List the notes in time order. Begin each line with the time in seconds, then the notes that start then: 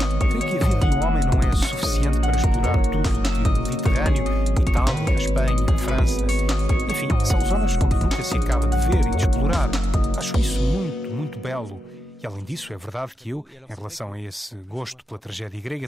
Already playing: G#1 D#3 G#3 B3 F#4 G#4 B4 C#5
0.00 D#5, snare, clap, closed hi-hat
0.11 closed hi-hat
0.21 G#1 C#5, kick, closed hi-hat
0.31 closed hi-hat
0.41 C#5, closed hi-hat
0.51 closed hi-hat
0.61 G#2 D#5, kick, closed hi-hat
0.71 closed hi-hat
0.81 F#1 C#3 F#3 A#3 F#4 F#5, kick, closed hi-hat
0.92 closed hi-hat
1.02 E5, closed hi-hat
1.22 E1, closed hi-hat
1.32 F#1, kick, closed hi-hat
1.42 D#5, kick, closed hi-hat
1.52 kick, closed hi-hat
1.62 C#5, snare, clap, closed hi-hat
1.73 closed hi-hat
1.82 A#1 D#5, kick, closed hi-hat
1.93 closed hi-hat
2.03 closed hi-hat
2.13 closed hi-hat
2.23 F#5, closed hi-hat
2.34 closed hi-hat
2.44 F#1 A#4, kick, closed hi-hat
2.54 closed hi-hat
2.63 F#2 C#5, closed hi-hat
2.74 F#1, kick
2.84 closed hi-hat
3.04 F#1 D#5, kick, snare, clap, open hi-hat
3.15 closed hi-hat
3.24 E5, snare, clap, closed hi-hat
3.35 closed hi-hat
3.45 F#1 D#5, kick, closed hi-hat
3.55 closed hi-hat
3.65 closed hi-hat
3.72 closed hi-hat
3.79 closed hi-hat
3.85 F#1 C#5, kick, closed hi-hat
3.96 closed hi-hat
4.06 G#1 D#3 G#3 B3 F#4 G#4, kick, closed hi-hat
4.16 closed hi-hat
4.26 D#5, closed hi-hat
4.46 closed hi-hat
4.57 G#1, kick, closed hi-hat
4.67 C#5, kick, closed hi-hat
4.77 kick, closed hi-hat
4.87 D#3 B4, snare, clap, closed hi-hat
4.97 closed hi-hat
5.07 G#1 C#5, kick, closed hi-hat
5.17 closed hi-hat
5.27 closed hi-hat
5.38 closed hi-hat
5.47 D#5, closed hi-hat
5.58 closed hi-hat
5.68 G#1 G#4, kick, closed hi-hat
5.78 closed hi-hat
5.88 B4, closed hi-hat
5.98 G#1, kick
6.09 closed hi-hat
6.19 closed hi-hat
6.29 C#5, open hi-hat
6.39 closed hi-hat
6.48 D#5, snare, clap, closed hi-hat
6.59 closed hi-hat
6.69 G#1 C#5, kick, closed hi-hat
6.80 closed hi-hat
6.89 C#5, closed hi-hat
7.00 closed hi-hat
7.10 G#2 D#5, kick, closed hi-hat
7.20 closed hi-hat
7.30 F#1 C#3 F#3 A#3 F#5, kick, closed hi-hat
7.40 closed hi-hat
7.50 E5, closed hi-hat
7.71 E1, closed hi-hat
7.81 F#1, kick, closed hi-hat
7.91 D#5, kick, closed hi-hat
8.01 kick, closed hi-hat
8.11 C#5, snare, clap, closed hi-hat
8.21 closed hi-hat
8.31 A#1 D#5, kick, closed hi-hat
8.42 closed hi-hat
8.52 closed hi-hat
8.62 closed hi-hat
8.72 F#5, closed hi-hat
8.82 closed hi-hat
8.92 F#1 A#4, kick, closed hi-hat
9.03 closed hi-hat
9.12 F#2 C#5, closed hi-hat
9.23 F#1, kick
9.33 closed hi-hat
9.53 F#1 D#5, kick, snare, clap, open hi-hat
9.63 closed hi-hat
9.73 E5, snare, clap, closed hi-hat
9.84 closed hi-hat
9.94 F#1 D#5, kick, closed hi-hat
10.04 closed hi-hat
10.14 closed hi-hat
10.21 closed hi-hat
10.27 closed hi-hat
10.34 G#1 B4, kick, crash